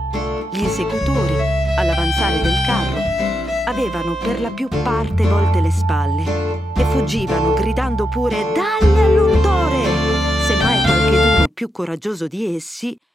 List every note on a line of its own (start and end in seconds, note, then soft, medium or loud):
0.00 0.33 C2 medium
0.00 0.60 A3 medium
0.00 0.36 A4 soft
0.00 0.62 F5 medium
0.10 0.36 D3 medium
0.10 0.38 A3 medium
0.10 0.38 D4 medium
0.10 0.67 F4 medium
0.10 0.39 F4 medium
0.15 0.39 A4 medium
0.36 0.58 D3 soft
0.36 0.67 A4 soft
0.41 0.60 A3 medium
0.61 0.98 A1 medium
0.61 0.87 A2 medium
0.61 0.89 E3 medium
0.61 2.40 A3 medium
0.61 0.89 A3 medium
0.61 0.89 C#4 medium
0.61 0.89 E4 medium
0.61 1.38 E5 soft
0.65 0.90 A4 medium
0.87 1.09 A2 soft
0.87 1.10 E3 soft
0.87 1.65 E4 medium
0.87 1.41 C#5 medium
0.91 1.10 A3 soft
1.01 2.38 C#2 medium
1.13 1.38 A2 medium
1.13 1.40 E3 medium
1.13 1.40 A3 medium
1.13 1.40 C#4 medium
1.13 1.40 E4 medium
1.13 1.41 A4 medium
1.13 1.89 C#5 medium
1.39 1.60 A2 soft
1.39 1.61 E3 soft
1.39 2.66 E5 medium
1.39 1.65 E5 medium
1.65 1.85 A2 soft
1.65 1.86 E3 medium
1.65 1.87 A3 medium
1.65 2.15 E4 medium
1.65 1.94 E5 medium
1.90 2.47 C#5 soft
1.90 2.43 G5 medium
2.15 2.40 A2 medium
2.15 2.41 E3 medium
2.15 2.42 A3 medium
2.15 2.43 C#4 medium
2.15 2.92 E4 medium
2.15 2.43 E4 medium
2.15 2.43 A4 medium
2.41 2.89 C2 medium
2.41 2.62 C3 soft
2.41 2.62 E3 soft
2.41 2.65 G3 medium
2.41 2.63 G3 soft
2.41 2.90 G5 medium
2.66 2.91 C3 medium
2.66 2.92 E3 medium
2.66 4.71 G3 medium
2.66 2.94 G3 medium
2.66 2.94 C4 medium
2.66 2.94 E4 medium
2.66 3.41 E5 medium
2.70 2.94 C5 medium
2.92 3.13 C3 soft
2.92 3.14 E3 soft
2.92 3.15 G3 soft
2.92 3.68 E4 medium
2.92 3.41 E5 medium
3.05 4.42 A#1 medium
3.18 3.43 C3 medium
3.18 3.44 E3 medium
3.18 3.44 G3 medium
3.18 3.44 C4 medium
3.18 3.45 E4 medium
3.18 3.93 C5 medium
3.18 3.45 C5 medium
3.43 3.64 C3 soft
3.43 3.65 E3 soft
3.43 4.71 E5 medium
3.47 3.66 G3 soft
3.47 3.69 E5 medium
3.69 3.90 C3 medium
3.69 3.91 E3 medium
3.69 3.91 G3 medium
3.69 4.19 E4 medium
3.69 4.43 C5 medium
3.94 4.44 C5 medium
4.20 4.45 C3 medium
4.20 4.46 E3 medium
4.20 4.47 G3 medium
4.20 4.47 C4 medium
4.20 4.77 E4 medium
4.20 4.47 E4 medium
4.20 4.47 C5 medium
4.45 4.66 C3 medium
4.45 4.67 E3 medium
4.45 4.76 C5 medium
4.49 4.68 G3 medium
4.71 5.07 D2 medium
4.71 4.95 D3 medium
4.71 6.76 A3 medium
4.71 4.98 A3 medium
4.71 4.98 D4 medium
4.71 4.98 F4 medium
4.71 4.98 A4 medium
4.71 5.48 F5 medium
4.96 5.17 D3 medium
4.96 5.19 A3 medium
4.96 5.74 D4 medium
5.10 6.73 F2 medium
5.22 5.47 D3 medium
5.22 5.49 A3 medium
5.22 5.49 D4 medium
5.22 5.49 F4 medium
5.22 6.00 A4 medium
5.22 5.50 A4 medium
5.48 5.69 D3 soft
5.48 5.71 A3 medium
5.48 6.76 F5 medium
5.74 5.94 D3 medium
5.74 5.96 A3 medium
5.74 6.25 D4 medium
6.00 6.51 A4 medium
6.25 6.49 D3 medium
6.25 6.51 A3 medium
6.25 7.01 D4 medium
6.25 6.51 D4 medium
6.25 6.52 F4 medium
6.25 6.52 A4 medium
6.51 6.71 D3 soft
6.51 6.73 A3 medium
6.51 7.28 A4 medium
6.76 7.12 D2 loud
6.76 7.00 D3 medium
6.76 8.81 A3 medium
6.76 7.02 A3 medium
6.76 7.02 D4 medium
6.76 7.02 F4 medium
6.76 7.03 A4 medium
6.76 7.52 F5 medium
7.01 7.22 D3 soft
7.01 7.78 D4 medium
7.15 8.26 C2 medium
7.27 7.52 D3 medium
7.27 7.53 A3 medium
7.27 7.54 D4 medium
7.27 7.54 F4 medium
7.27 8.04 A4 soft
7.27 7.54 A4 medium
7.53 7.74 D3 soft
7.53 7.75 A3 medium
7.53 9.57 F5 medium
7.79 8.00 D3 medium
7.79 8.01 A3 medium
7.79 8.30 D4 medium
8.04 8.54 A4 soft
8.30 8.54 D3 medium
8.30 8.56 A3 medium
8.30 9.06 D4 medium
8.30 8.56 D4 medium
8.30 8.56 F4 medium
8.30 8.57 A4 medium
8.55 8.76 D3 soft
8.55 8.77 A3 soft
8.55 9.32 A4 soft
8.80 9.29 D2 loud
8.80 11.46 C3 medium
8.80 9.37 D3 medium
8.80 11.46 F3 medium
8.80 9.31 A3 medium
8.80 10.84 A3 medium
8.80 11.46 A3 medium
8.80 9.32 C4 medium
8.80 11.46 D4 medium
8.80 9.34 F4 medium
8.80 9.33 A4 loud
9.06 11.10 D4 medium
9.28 9.37 D5 medium
9.32 10.56 D2 loud
9.32 9.58 A3 medium
9.32 9.58 C4 medium
9.32 9.59 F4 medium
9.32 9.57 A4 medium
9.32 9.82 C5 medium
9.32 9.87 C5 medium
9.57 9.84 C4 soft
9.57 9.84 F4 soft
9.57 9.83 A4 medium
9.57 10.08 F5 medium
9.83 10.09 D3 medium
9.83 10.09 A3 medium
9.83 10.09 C4 loud
9.83 10.10 F4 medium
9.83 10.08 A4 medium
9.83 10.33 C5 medium
9.83 10.62 D5 medium
10.08 10.62 F4 soft
10.08 10.59 A4 medium
10.08 10.58 F5 medium
10.12 10.61 C4 soft
10.34 11.36 C5 medium
10.59 10.83 C2 medium
10.59 10.86 F4 medium
10.59 10.85 A4 medium
10.59 11.46 F5 medium
10.59 10.85 G5 loud
10.63 10.86 C4 soft
10.85 11.32 D2 loud
10.85 11.41 D3 medium
10.85 11.46 A3 medium
10.85 11.35 A3 medium
10.85 11.37 C4 medium
10.85 11.39 F4 medium
10.85 11.38 A4 medium
10.85 11.09 F5 loud
11.10 11.46 D4 medium
11.10 11.46 F5 loud
11.36 11.46 D2 loud
11.36 11.46 A3 medium
11.36 11.46 C4 medium
11.36 11.46 F4 medium
11.36 11.46 A4 medium
11.36 11.46 A#4 medium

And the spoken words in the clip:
Gli insecutori, all'avanzare del carro, avevano per la più parte volte le spalle e fuggivano gridando pure Dalle all'untore! se mai qualcheduno più coraggioso di essi